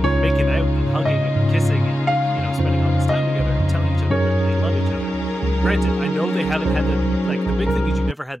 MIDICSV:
0, 0, Header, 1, 5, 480
1, 0, Start_track
1, 0, Key_signature, -5, "major"
1, 0, Tempo, 1016949
1, 20, Time_signature, 4, 2, 24, 8
1, 3828, End_track
2, 0, Start_track
2, 0, Title_t, "Grand piano"
2, 0, Program_c, 0, 0
2, 18, Note_on_c, 0, 73, 96
2, 480, Note_off_c, 0, 73, 0
2, 498, Note_on_c, 0, 75, 90
2, 978, Note_on_c, 0, 77, 101
2, 993, Note_off_c, 0, 75, 0
2, 1459, Note_on_c, 0, 75, 96
2, 1474, Note_off_c, 0, 77, 0
2, 1940, Note_on_c, 0, 73, 85
2, 1954, Note_off_c, 0, 75, 0
2, 2881, Note_off_c, 0, 73, 0
2, 3618, Note_on_c, 0, 70, 74
2, 3828, Note_off_c, 0, 70, 0
2, 3828, End_track
3, 0, Start_track
3, 0, Title_t, "Tine electric piano"
3, 0, Program_c, 1, 4
3, 0, Control_c, 1, 64, 127
3, 15, Note_on_c, 1, 49, 93
3, 17, Note_on_c, 1, 61, 79
3, 19, Note_on_c, 1, 63, 85
3, 21, Note_on_c, 1, 65, 81
3, 23, Note_on_c, 1, 73, 98
3, 27, Control_c, 1, 64, 0
3, 115, Control_c, 1, 64, 127
3, 901, Note_off_c, 1, 49, 0
3, 902, Note_off_c, 1, 61, 0
3, 902, Note_off_c, 1, 63, 0
3, 903, Note_off_c, 1, 65, 0
3, 904, Note_off_c, 1, 73, 0
3, 1217, Note_on_c, 1, 49, 70
3, 1219, Note_on_c, 1, 61, 64
3, 1220, Note_on_c, 1, 63, 66
3, 1223, Note_on_c, 1, 65, 63
3, 1224, Note_on_c, 1, 72, 77
3, 1880, Note_off_c, 1, 49, 0
3, 1882, Note_off_c, 1, 61, 0
3, 1882, Note_off_c, 1, 63, 0
3, 1884, Note_off_c, 1, 65, 0
3, 1884, Note_off_c, 1, 72, 0
3, 1936, Note_on_c, 1, 54, 90
3, 1938, Note_on_c, 1, 61, 81
3, 1940, Note_on_c, 1, 63, 76
3, 1942, Note_on_c, 1, 68, 86
3, 1945, Note_on_c, 1, 70, 100
3, 1947, Control_c, 1, 64, 0
3, 2017, Control_c, 1, 64, 127
3, 2600, Note_off_c, 1, 54, 0
3, 2601, Note_off_c, 1, 61, 0
3, 2602, Note_off_c, 1, 63, 0
3, 2603, Note_off_c, 1, 68, 0
3, 2604, Note_off_c, 1, 70, 0
3, 2657, Note_on_c, 1, 54, 77
3, 2659, Note_on_c, 1, 61, 71
3, 2661, Note_on_c, 1, 63, 73
3, 2663, Note_on_c, 1, 68, 67
3, 2664, Note_on_c, 1, 70, 84
3, 3100, Note_off_c, 1, 54, 0
3, 3101, Note_off_c, 1, 61, 0
3, 3102, Note_off_c, 1, 63, 0
3, 3103, Note_off_c, 1, 68, 0
3, 3104, Note_off_c, 1, 70, 0
3, 3137, Note_on_c, 1, 54, 78
3, 3140, Note_on_c, 1, 61, 70
3, 3141, Note_on_c, 1, 63, 69
3, 3144, Note_on_c, 1, 68, 70
3, 3145, Note_on_c, 1, 72, 84
3, 3801, Note_off_c, 1, 54, 0
3, 3802, Note_off_c, 1, 61, 0
3, 3803, Note_off_c, 1, 63, 0
3, 3804, Note_off_c, 1, 68, 0
3, 3805, Note_off_c, 1, 72, 0
3, 3828, End_track
4, 0, Start_track
4, 0, Title_t, "String section"
4, 0, Program_c, 2, 48
4, 0, Note_on_c, 2, 63, 65
4, 21, Note_on_c, 2, 49, 70
4, 21, Note_on_c, 2, 56, 65
4, 21, Note_on_c, 2, 61, 66
4, 21, Note_on_c, 2, 65, 78
4, 1921, Note_off_c, 2, 65, 0
4, 1922, Note_off_c, 2, 49, 0
4, 1922, Note_off_c, 2, 56, 0
4, 1922, Note_off_c, 2, 61, 0
4, 1938, Note_on_c, 2, 54, 71
4, 1939, Note_on_c, 2, 68, 70
4, 1940, Note_on_c, 2, 61, 65
4, 1940, Note_on_c, 2, 70, 79
4, 3828, Note_off_c, 2, 54, 0
4, 3828, Note_off_c, 2, 61, 0
4, 3828, Note_off_c, 2, 63, 0
4, 3828, Note_off_c, 2, 68, 0
4, 3828, Note_off_c, 2, 70, 0
4, 3828, End_track
5, 0, Start_track
5, 0, Title_t, "Tine electric piano"
5, 0, Program_c, 3, 4
5, 22, Note_on_c, 3, 37, 101
5, 381, Note_off_c, 3, 37, 0
5, 401, Note_on_c, 3, 44, 46
5, 441, Note_off_c, 3, 44, 0
5, 502, Note_on_c, 3, 44, 46
5, 557, Note_off_c, 3, 44, 0
5, 641, Note_on_c, 3, 44, 83
5, 861, Note_off_c, 3, 44, 0
5, 1121, Note_on_c, 3, 41, 44
5, 1161, Note_off_c, 3, 41, 0
5, 1221, Note_on_c, 3, 41, 76
5, 1442, Note_off_c, 3, 41, 0
5, 1601, Note_on_c, 3, 36, 78
5, 1692, Note_off_c, 3, 36, 0
5, 1701, Note_on_c, 3, 41, 88
5, 1922, Note_off_c, 3, 41, 0
5, 1942, Note_on_c, 3, 42, 100
5, 2301, Note_off_c, 3, 42, 0
5, 2321, Note_on_c, 3, 37, 44
5, 2361, Note_off_c, 3, 37, 0
5, 2422, Note_on_c, 3, 37, 45
5, 2477, Note_off_c, 3, 37, 0
5, 2561, Note_on_c, 3, 37, 87
5, 2781, Note_off_c, 3, 37, 0
5, 3042, Note_on_c, 3, 36, 44
5, 3081, Note_off_c, 3, 36, 0
5, 3143, Note_on_c, 3, 36, 82
5, 3363, Note_off_c, 3, 36, 0
5, 3522, Note_on_c, 3, 34, 75
5, 3612, Note_off_c, 3, 34, 0
5, 3622, Note_on_c, 3, 36, 78
5, 3828, Note_off_c, 3, 36, 0
5, 3828, End_track
0, 0, End_of_file